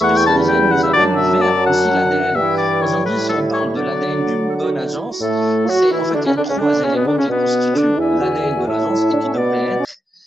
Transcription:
Already playing: E2 A3 E4 C#6
0.03 F#5
0.17 G5
0.26 G3 C#4 A5 B5
0.48 G5
0.71 F#5
0.83 E5
0.93 F#2 F#3 D4 D5 A5
1.16 E5
1.42 D5
1.65 D4 F#5
1.89 C#4
2.12 D4
2.34 G2 E3 E4 E5 G5
2.58 D5
2.82 C#5
3.04 A2 G3 E4 B4 E5
3.29 A4
3.53 C#5
3.76 D3 F#3 D4 D5 F#5
4.49 A4
4.62 F#4
4.87 E4
5.12 F#4
5.20 A2 A3 A4
5.67 F#3 F#4
5.90 E3 E4
6.14 D3 D4
6.25 C#3 C#4
6.37 D3 D4
6.48 C#3 C#4
6.59 D3 D4
6.83 C#3 C#4
6.94 B2 B3 B4
7.05 D3 D4
7.15 C#3 C#4
7.20 C#4
7.28 B2 B3 B4
7.75 D3 D4
7.98 E2 E4 D5 E5 G#5
8.21 F#4
8.43 G#4
8.56 F#4
8.67 A2 E4 C#5 E5 A5
8.89 E4
9.13 D4
9.25 C#4
9.34 B2 B3 D5 F#5
9.80 C#4

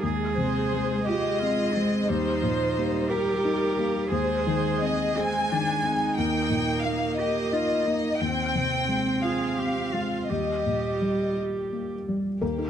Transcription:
0.02 D#2 G#3 G#4
0.36 C3 C5
0.73 G#3
1.05 G#3 F4 G4 D#5
1.39 C4 F4
1.74 G#3 C4
2.07 D#2 G3 D#4 C5
2.42 A#2 F3
2.76 G3 A#3
3.09 G4 A#4
3.45 D#4
3.78 A#3
4.11 D#2 G#3 G#4 C5
4.47 D#3
4.82 C4 D#5
5.17 G#3 C4 G#4 G#5
5.52 D#3 D4
5.84 C4 D#4
6.17 D#2 A#3 G5
6.50 A#2
6.84 A#3 F5
7.18 G4 D#5
7.52 D#4 F4
7.87 A#3 D#4
8.21 D#2 C4 G5
8.55 C3
8.88 G#3
9.23 F4 G#4 F5
9.58 C4 G4
9.93 G#3 F4
10.29 D#2 G3 G4 D#5
10.66 A#2
11.01 G3
11.37 G4
11.72 A#3
12.08 G3
12.41 D#2 A#3 G4 A#4
12.58 D#4 A#4

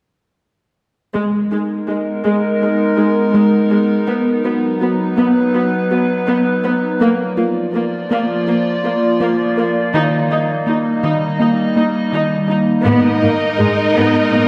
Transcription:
1.14 G#3 B3 D#4 A#4
1.52 G#3 D#4
1.89 G#3 D#4
2.25 G#3
2.61 G#3 D#4
2.98 G#3 D#4
3.34 G#3
3.71 G#3 G#4
4.07 F#3 B3 B4
4.44 B3 F#4
4.81 B3 F#4
5.17 B3
5.54 B3 F#4
5.91 B3 F#4
6.28 B3
6.64 B3 B4
7.01 F3 A#3 F4 D5
7.37 A#3 F4
7.74 A#3 F4
8.11 A#3
8.47 A#3 F4
8.84 A#3 F4
9.20 A#3
9.57 A#3 A#4
9.93 D#3 G3 D#4 D#5
10.30 A#3 D#4
10.67 A#3 D#4
11.03 D#3 D#4
11.40 A#3 D#4
11.76 A#3 D#4
12.13 D#3 D#4
12.49 D#4
12.86 G#2 G#3 B3 D#4 A#4 D#5
13.22 G#2 A#3 D#4
13.59 G#2 G#3 G#4
13.95 G#2 G#3 B3
14.32 G#2 A#3 B3

